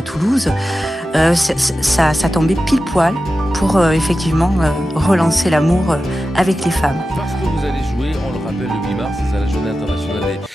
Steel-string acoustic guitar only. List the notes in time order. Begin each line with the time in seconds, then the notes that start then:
Already playing: G4
0.00 C4 E4
0.12 G3 C4 E4 G4
0.32 C4 E4 G4
0.47 G2 D3 G3 B3 D4 G4
0.67 G3 B3 D4 G4
0.81 G3 B3 D4 G4
1.02 G3 B3 D4 G4
1.16 G2 D3 G3 B3 D4 G4
1.37 G3 B3 D4 G4
1.51 G3 B3 D4 G4
1.71 G3 B3 D4 G4
1.86 G2 D3 G3 B3 D4 G4
2.06 G3 B3 D4 G4
2.20 G3 B3 D4 G4
2.40 G3 B3 D4 G4
2.55 G2 D3 G3 B3 D4 G4
2.75 G3 B3 D4 G4
2.91 G3 B3 D4 G4
3.11 G3 B3 D4 G4
3.25 G2 D3 G3 B3 D4 G4
3.46 G3 B3 D4 G4
3.60 G3 B3 D4 G4
3.80 G3 B3 D4 G4
3.95 G2 D3 G3 B3 D4 G4
4.16 G3 B3 D4 G4
4.30 G3 B3 D4 G4
4.51 G3 B3 D4 G4
4.64 D3 A3 D4 F#4 A4
4.85 D4 F#4 A4
4.99 A3 D4 F#4 A4
5.20 D4 F#4 A4
5.34 D3 A3 D4 F#4 A4
5.55 D4 F#4 A4
5.70 A3 D4 F#4 A4
5.89 D4 F#4 A4
6.04 C3 G3 C4 E4 G4
6.24 C4 E4 G4
6.39 G3 C4 E4 G4
6.59 C4 E4 G4
6.74 C3 G3 C4 E4 G4
6.96 C4 E4 G4
7.09 G3 C4 E4 G4
7.29 C4 E4 G4
7.44 G2 D3 G3 B3 D4 G4
7.65 G3 B3 D4 G4
7.78 G3 B3 D4 G4
7.99 G3 B3 D4 G4
8.13 G2 D3 G3 B3 D4 G4
8.33 G3 B3 D4 G4
8.48 G3 B3 D4 G4
8.68 G3 B3 D4 G4
8.82 G2 D3 G3 B3 D4 G4
9.04 G3 B3 D4 G4
9.17 G3 B3 D4 G4
9.38 G3 B3 D4 G4
9.53 D3 A3 D4 F#4 A4
9.72 D4 F#4 A4
9.86 A3 D4 F#4 A4
10.07 D4 F#4 A4
10.21 G2 D3 G3 B3 D4 G4
10.41 B3 D4 G4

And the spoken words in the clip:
Toulouse, ça, ça tombait pile poil pour euh, effectivement euh, relancer l'amour euh, avec les femmes. Parce que vous allez jouer, on le rappelle, le 8 mars, c'est à la Journée internationale des,